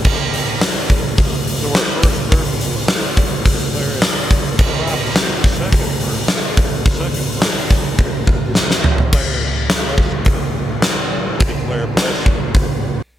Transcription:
0.05 kick loud
0.05 crash medium
0.34 open hi-hat medium
0.61 snare loud
0.61 open hi-hat medium
0.90 kick medium
0.90 open hi-hat medium
1.18 kick medium
1.18 open hi-hat medium
1.48 open hi-hat medium
1.75 snare loud
1.75 open hi-hat medium
2.03 kick medium
2.03 open hi-hat medium
2.32 kick loud
2.32 open hi-hat medium
2.61 open hi-hat medium
2.88 snare loud
2.88 open hi-hat medium
3.17 kick medium
3.17 open hi-hat medium
3.46 kick medium
3.46 open hi-hat medium
3.75 open hi-hat medium
4.02 snare loud
4.02 open hi-hat medium
4.31 kick medium
4.31 open hi-hat medium
4.59 kick loud
4.59 crash loud
4.88 open hi-hat medium
5.16 snare loud
5.16 open hi-hat medium
5.44 kick medium
5.44 open hi-hat medium
5.72 kick medium
5.72 open hi-hat medium
6.00 open hi-hat medium
6.28 snare loud
6.28 open hi-hat medium
6.57 kick medium
6.57 open hi-hat medium
6.86 kick loud
6.86 open hi-hat medium
7.14 open hi-hat medium
7.42 snare loud
7.42 open hi-hat medium
7.70 kick medium
7.70 open hi-hat medium
7.99 kick medium
8.27 kick medium
8.55 snare medium
8.71 snare medium
8.84 floor tom loud
8.98 floor tom medium
9.13 kick loud
9.13 crash medium
9.70 snare loud
9.70 open hi-hat medium
9.98 kick medium
10.25 kick medium
10.25 open hi-hat soft
10.82 snare loud
10.82 open hi-hat medium
11.40 kick loud
11.40 open hi-hat medium
11.97 snare loud
11.97 open hi-hat medium
12.26 kick medium
12.54 kick loud
12.54 open hi-hat soft

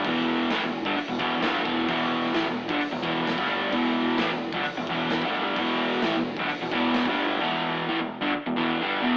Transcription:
0.05 0.48 E1 loud
0.05 0.51 E2 medium
0.05 0.51 B2 medium
0.05 0.51 E3 loud
0.05 kick loud
0.05 open hi-hat medium
0.50 0.61 A1 medium
0.50 0.62 A2 medium
0.50 0.63 E3 loud
0.50 snare loud
0.50 open hi-hat medium
0.62 0.84 E1 medium
0.62 0.82 E2 medium
0.62 0.82 B2 medium
0.85 0.96 G1 medium
0.85 0.97 G2 medium
0.85 0.97 D3 medium
0.85 kick loud
0.97 muted overdriven electric guitar stroke medium
0.97 muted picked electric bass stroke soft
0.97 open hi-hat medium
1.08 1.19 E1 medium
1.08 1.18 E2 medium
1.08 1.19 B2 medium
1.19 1.41 E1 medium
1.19 1.41 E2 medium
1.19 1.42 B2 medium
1.19 1.42 E3 loud
1.19 kick loud
1.41 1.65 G1 medium
1.41 1.64 G2 medium
1.41 1.64 D3 medium
1.41 1.64 G3 loud
1.41 snare loud
1.41 open hi-hat medium
1.64 1.87 E1 medium
1.64 1.87 E2 medium
1.64 1.88 B2 loud
1.64 1.88 E3 loud
1.64 kick loud
1.88 2.32 E1 medium
1.88 2.34 E2 medium
1.88 2.34 B2 loud
1.88 2.35 E3 medium
1.88 kick loud
1.88 open hi-hat medium
2.24 snare soft
2.34 2.46 A1 medium
2.34 2.46 A2 loud
2.34 2.46 E3 medium
2.34 snare loud
2.34 open hi-hat medium
2.46 2.69 E1 medium
2.46 2.65 E2 medium
2.46 2.66 B2 medium
2.68 2.79 G1 loud
2.68 2.80 G2 medium
2.68 2.81 D3 medium
2.68 kick loud
2.80 muted picked electric bass stroke soft
2.80 muted overdriven electric guitar stroke medium
2.80 open hi-hat medium
2.92 3.03 E1 medium
2.92 3.01 E2 medium
2.92 3.01 B2 medium
3.02 3.36 E1 loud
3.02 3.37 E2 medium
3.02 3.37 B2 medium
3.02 3.37 E3 medium
3.02 kick medium
3.27 snare loud
3.27 open hi-hat medium
3.37 3.70 G1 medium
3.37 3.72 G2 medium
3.37 3.72 D3 loud
3.37 3.72 G3 loud
3.37 kick loud
3.72 4.16 E1 loud
3.72 4.18 E2 medium
3.72 4.18 B2 loud
3.72 4.18 E3 loud
3.72 kick loud
3.72 open hi-hat medium
4.18 4.29 A1 loud
4.18 4.30 A2 loud
4.18 4.30 E3 loud
4.18 snare loud
4.18 open hi-hat medium
4.30 4.51 E1 medium
4.30 4.49 E2 medium
4.30 4.49 B2 medium
4.53 4.64 G1 medium
4.53 4.65 G2 medium
4.53 4.65 D3 loud
4.53 kick loud
4.64 muted picked electric bass stroke soft
4.64 muted overdriven electric guitar stroke medium
4.64 open hi-hat medium
4.75 4.87 E1 medium
4.75 4.88 E2 medium
4.75 4.88 B2 medium
4.87 5.20 E1 medium
4.87 5.22 E2 medium
4.87 5.23 B2 loud
4.87 5.23 E3 loud
4.87 kick medium
5.10 snare loud
5.10 open hi-hat medium
5.22 5.54 G1 medium
5.22 5.57 G2 medium
5.22 5.57 D3 medium
5.22 5.58 G3 loud
5.22 kick medium
5.56 5.99 E1 medium
5.56 6.02 E2 medium
5.56 6.03 B2 loud
5.56 6.03 E3 medium
5.56 kick loud
5.56 open hi-hat medium
5.92 snare soft
6.02 6.13 A1 medium
6.02 6.14 A2 medium
6.02 6.14 E3 loud
6.02 snare loud
6.02 open hi-hat medium
6.15 6.36 E1 medium
6.15 6.33 E2 medium
6.15 6.34 B2 medium
6.37 6.48 G1 medium
6.37 6.49 G2 medium
6.37 kick loud
6.41 6.50 D3 loud
6.49 muted overdriven electric guitar stroke medium
6.49 muted picked electric bass stroke soft
6.49 open hi-hat medium
6.61 6.71 E1 medium
6.61 6.71 E2 medium
6.61 6.71 B2 medium
6.71 7.04 E1 loud
6.71 7.05 E2 medium
6.71 7.06 B2 medium
6.71 7.06 E3 loud
6.71 kick loud
6.94 snare loud
6.94 open hi-hat medium
7.06 7.38 G1 medium
7.06 7.40 G2 medium
7.06 7.40 D3 loud
7.06 7.41 G3 loud
7.06 kick loud
7.41 7.86 E2 medium
7.41 7.86 B2 loud
7.41 7.86 E3 medium
7.88 7.98 A2 medium
7.88 7.98 E3 loud
7.99 8.17 E2 medium
7.99 8.17 B2 medium
8.21 8.31 G2 medium
8.21 8.32 D3 loud
8.35 muted overdriven electric guitar stroke medium
8.46 8.55 E2 medium
8.46 8.56 B2 medium
8.56 8.78 E2 medium
8.56 8.78 B2 medium
8.56 8.78 E3 loud
8.80 9.01 G2 medium
8.80 9.02 D3 medium
8.80 9.02 G3 loud
9.01 9.17 E2 medium
9.01 9.17 B2 loud
9.01 9.17 E3 loud

